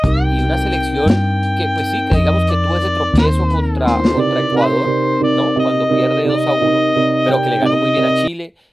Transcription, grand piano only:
X:1
M:12/8
L:1/8
Q:3/8=58
K:Cm
V:1 name="Grand piano"
[EGBd']12 | [C,EGBd] [C,EGBd] [C,EGBd] [C,EGBd] [C,EGBe] [C,EGBd] [C,EGBd] [C,EGBe] [C,EGBd] [C,EGBd] [C,EGBe] [C,EGBd] |]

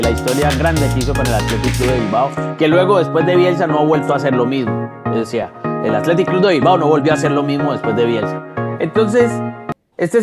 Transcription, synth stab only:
X:1
M:4/4
L:1/16
Q:"Swing 16ths" 1/4=123
K:Ebm
V:1 name="Synth stab"
[E,DGBf]3 [E,DGBe] z2 [B,,DABf] z2 [B,,DABa] z [B,,DABb] [B,,DABa] z2 [E,DABa] | [E,DGBe]3 [E,DGBe] z2 [D,DFAe]4 [D,DFAa] [D,DFAe]2 z [E,DGBe] z | [E,DGBf]3 [E,DGBe] z2 [B,,B,FAd] z2 [B,,B,FAe] z4 [E,B,FAe]2 | [E,DGBe]3 [E,DGBe] z2 [D,DFAe]4 [D,DFAa] [D,DFAe]2 z [E,DGBe] z |
[E,DGBf]3 [E,DGBe] z2 [B,,B,FAd] z2 [B,,B,FAe] z [B,,B,FAf] [B,,B,FAe] z2 [E,B,FAe] |]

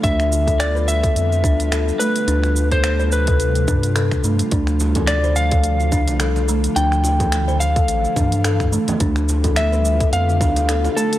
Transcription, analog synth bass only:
X:1
M:4/4
L:1/16
Q:"Swing 16ths" 1/4=107
K:Ddor
V:1 name="Analog synth bass" clef=bass
D,,6- D,, z F,,2 D,,3 z3 | D,,8- D,,2 G,,3 z G,, z | D,,8- D,,3 C,,4 z | D,,6- D,, z A,,, z G,,4 z2 |
D,,6- D,, z F,,2 D,,3 z3 |]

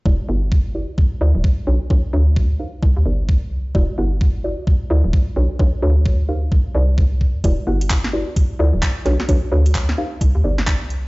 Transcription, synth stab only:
X:1
M:4/4
L:1/8
Q:"Swing 16ths" 1/4=130
K:Em
V:1 name="Synth stab"
[EFGBd] [EFGBf] z [EFGBd] z [E=FAcd] z [D^FAB^c] | [DFAB^c] [DFABc] z [_EG_B=c=f] z [EGBcd] z2 | [EFGBd] [EFGBf] z [EFGBd] z [E=FAcd] z [D^FAB^c] | [DFAB^c] [DFABc] z [_EG_B=c=f] z [EGBcd] z2 |
[EFGBd] [EFGBf] z [EFGBd] z [E=FAcd] z [D^FAB^c] | [DFAB^c] [DFABc] z [_EG_B=c=f] z [EGBcd] z2 |]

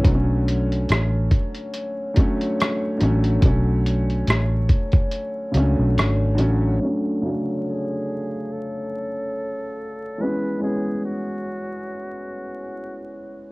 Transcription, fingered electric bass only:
X:1
M:4/4
L:1/16
Q:"Swing 16ths" 1/4=71
K:Bdor
V:1 name="Fingered electric bass" clef=bass
B,,,4 A,,,2 z8 A,,,2 | B,,,4 A,,,2 z4 C,, B,,, G,,,2 A,,,2 | z16 | z16 |]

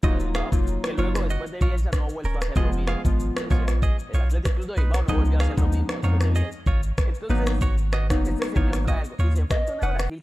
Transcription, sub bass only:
X:1
M:4/4
L:1/16
Q:"Swing 16ths" 1/4=95
K:Ebm
V:1 name="Sub bass" clef=bass
E,,,3 F,,,2 z G,,,3 z B,,,2 z2 E,,,2 | F,,,3 A,,,2 z B,,,3 z C,,2 z2 C,,2 | D,,3 E,,2 z F,,3 z A,,,2 z2 A,,,2- | A,,,3 G,,,2 z A,,,3 z E,,2 z2 F,,,2 |]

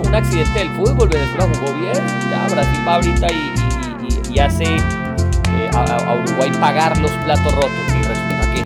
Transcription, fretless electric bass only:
X:1
M:4/4
L:1/16
Q:"Swing 16ths" 1/4=111
K:F
V:1 name="Fretless electric bass" clef=bass
C,,3 C,, z2 C,,2 C,, z B,,, z4 z | z3 C,, z2 C,,2 z2 B,,, z4 z | F,,3 F,, z2 F,,2 F,, z C,, z4 z | z3 F,, z2 F,,2 z2 C,, z4 z |]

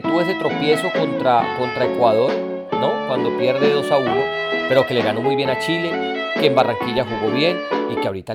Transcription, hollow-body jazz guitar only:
X:1
M:3/4
L:1/8
Q:"Swing" 1/4=133
K:A
V:1 name="Hollow-body jazz guitar"
E6 | F6 | A6 | G4 F G |
A6 | F4 B A |]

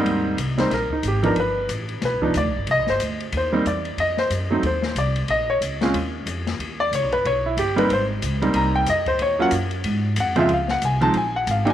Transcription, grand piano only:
X:1
M:4/4
L:1/8
Q:"Swing" 1/4=184
K:Ab
V:1 name="Grand piano"
z3 c B E G B | =B2 z2 B2 =d2 | e c z2 c2 =d2 | e c z2 c2 =d2 |
e d z6 | z =d _d _c d _F G c | c z3 b g e c | d _g z4 g _f |
[K:Db] f g a =a _a g f [=ga] |]
V:2 name="Grand piano"
[A,,G,B,CE]2 z [G,B,CE] z3 [F,_C=DE] | z4 z [F,=B,=DE] z2 | z4 z [G,B,CE] z2 | z3 [_G,=A,CE] z4 |
z3 [A,CDF] z4 | z6 z [G,B,CE] | z3 [G,B,CE]3 z2 | z [_G,B,DF] z4 z [D,,F,A,CF] |
[K:Db] z3 [F,A,CE] z3 [G,B,=DE] |]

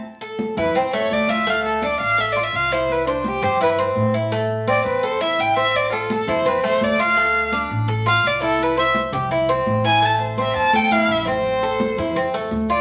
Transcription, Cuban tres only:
X:1
M:4/4
L:1/8
Q:1/4=168
K:Am
V:1 name="Cuban tres"
z A2 E C A,2 F | A,2 D2 A F2 E- | E c2 G E C2 E | A,2 C2 A E2 C- |
C A2 E C A,2 F | A,2 D2 A F2 E- | E c2 G E C2 E | A,2 C2 A E2 C- |
C A2 E C A,2 F |]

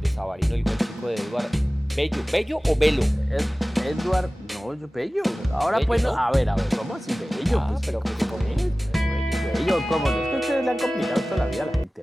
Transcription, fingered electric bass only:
X:1
M:4/4
L:1/8
Q:"Swing 16ths" 1/4=81
K:C#m
V:1 name="Fingered electric bass" clef=bass
z G,,, z2 C,,3 G,,, | C,,8- | C,, G,,, z2 C,,3 G,,, | C,,8 |]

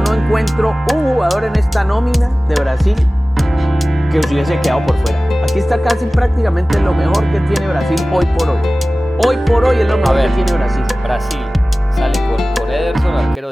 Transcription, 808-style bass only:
X:1
M:4/4
L:1/16
Q:"Swing 16ths" 1/4=72
K:Dm
V:1 name="808-style bass" clef=bass
C,,6- C,, C,,3 C,,3 C,, C,,2 | D,,6- D,, D,,6 D,,3 | D,,6- D,, D,,6 D,,3 | G,,,6- G,,, G,,,6- G,,, C,,2 |]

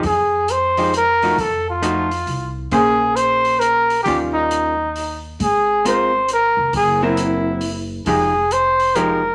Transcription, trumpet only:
X:1
M:3/4
L:1/8
Q:"Swing" 1/4=135
K:Fm
V:1 name="Trumpet"
A2 c2 B2 | =A F4 z | A2 c2 B2 | G E4 z |
A2 c2 B2 | A _F4 z | A2 c2 B2 |]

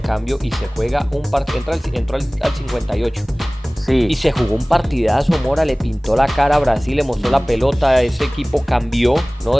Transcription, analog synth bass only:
X:1
M:4/4
L:1/16
Q:1/4=125
K:E
V:1 name="Analog synth bass" clef=bass
G,,, z G,,, G,,, G,,, z G,,, G,,, G,,, z G,, G,,, G,,, z D,, G,,, | G,,, z G,,, G,,, G,,, z G,,, G,,, G,,, z G,, G,,, G,,, z D,, G,,, | E,,, z E,,, E,,, E,,, z E,,, E,,, E,,, z E,, E,,, E,,, z B,,, E,,, | E,,, z E,,, E,,, E,,, z E,,, E,,, E,,2 E,,, E,,, E,,, z E,,, B,,, |
C,, z C,, C,, C,, z C,, C,, C,, z G,,, C,, C,, z G,,, C,, |]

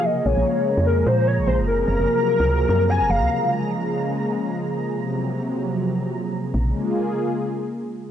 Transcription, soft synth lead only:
X:1
M:4/4
L:1/8
Q:"Swing 16ths" 1/4=148
K:Bbm
V:1 name="Soft synth lead"
e d3 B c d c | B6 a f- | f z6 z | z8 |
z8 |]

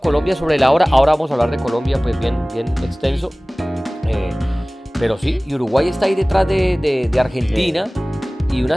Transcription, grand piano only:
X:1
M:4/4
L:1/8
Q:"Swing 16ths" 1/4=110
K:Ebdor
V:1 name="Grand piano"
[DFGB]3 z2 [DFGB] z [DFGd] | [EFAc]3 z2 [EFAe] z [DFAc]- | [DFAc]2 z3 [DFAc] z [DEGB]- | [DEGB]2 z3 [DEGA] z [DEGd] |]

